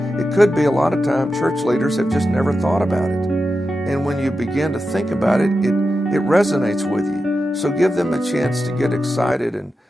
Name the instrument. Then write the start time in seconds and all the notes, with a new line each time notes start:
clean electric guitar
Already playing: B2 A3 D4 A4
0.13 D4
0.53 A4
0.93 D4
1.33 A4
1.72 A3
2.11 F#2 F#4
2.51 C#4
2.90 F#4
3.30 C#4
3.69 F#4
4.08 C#4
4.48 F#4
4.87 A3
5.26 G3 F#4
5.66 D4
6.06 F#4
6.45 D4
6.85 F#4
7.24 D4
7.64 F#4
8.04 B3
8.43 B2 F#4
8.82 D4
9.21 F#4